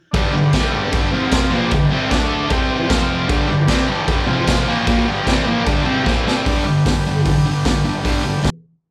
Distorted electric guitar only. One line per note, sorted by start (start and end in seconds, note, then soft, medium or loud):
0.14 0.32 G2 medium
0.14 0.33 D3 loud
0.14 0.34 G3 loud
0.33 0.49 G2 medium
0.33 0.50 D3 medium
0.54 0.72 C3 medium
0.54 0.72 G3 loud
0.54 0.74 C4 medium
0.72 1.11 G2 medium
0.72 1.12 D3 loud
0.72 1.12 G3 loud
1.12 1.51 F2 medium
1.12 1.50 C3 loud
1.12 1.51 F3 loud
1.51 1.70 A#2 loud
1.51 1.71 F3 loud
1.51 1.71 A#3 loud
1.73 1.88 G2 medium
1.73 1.88 D3 medium
1.91 2.10 C3 medium
1.91 2.11 G3 loud
1.91 2.11 C4 medium
2.11 2.49 D3 medium
2.11 2.50 A3 loud
2.11 2.51 D4 loud
2.50 2.88 C3 loud
2.50 2.90 G3 loud
2.50 2.90 C4 loud
2.89 3.27 F2 loud
2.89 3.28 C3 loud
2.89 3.29 F3 loud
3.28 3.47 G2 loud
3.28 3.48 D3 loud
3.28 3.49 G3 loud
3.48 3.65 G2 medium
3.48 3.65 D3 medium
3.67 3.87 C3 loud
3.67 3.88 G3 loud
3.67 3.88 C4 loud
3.88 4.26 G2 loud
3.88 4.27 D3 loud
3.88 4.28 G3 loud
4.27 4.66 F2 medium
4.27 4.66 C3 loud
4.27 4.67 F3 loud
4.67 4.85 A#2 loud
4.67 4.86 F3 medium
4.67 4.86 A#3 loud
4.86 5.06 A#2 loud
4.86 5.06 F3 medium
4.86 5.07 A#3 loud
5.06 5.25 G2 medium
5.06 5.25 D3 medium
5.06 5.25 G3 loud
5.26 5.44 C3 medium
5.26 5.46 G3 loud
5.26 5.46 C4 loud
5.45 5.65 A#2 medium
5.45 5.66 F3 medium
5.45 5.66 A#3 loud
5.64 5.84 G2 medium
5.64 5.84 D3 loud
5.64 5.84 G3 loud
5.84 6.04 C3 loud
5.84 6.05 G3 loud
5.84 6.05 C4 loud
6.05 6.24 A#2 loud
6.05 6.25 F3 loud
6.05 6.25 A#3 loud
6.25 6.45 C3 medium
6.25 6.45 G3 medium
6.25 6.46 C4 loud
6.45 6.64 G2 medium
6.45 6.63 D3 medium
6.45 6.65 G3 medium
6.65 6.83 G2 medium
6.65 6.83 D3 medium
6.86 7.03 G2 medium
6.86 7.04 D3 medium
7.06 7.24 G2 medium
7.06 7.24 D3 medium
7.26 7.43 G2 medium
7.26 7.44 D3 medium
7.46 7.63 G2 medium
7.46 7.63 D3 medium
7.65 7.83 G2 medium
7.65 7.83 D3 medium
7.84 8.02 G2 medium
7.84 8.03 D3 medium
8.04 8.23 G2 medium
8.04 8.23 D3 medium
8.04 8.24 G3 medium
8.24 8.42 G2 medium
8.24 8.42 D3 medium
8.43 8.50 G2 medium
8.43 8.50 D3 medium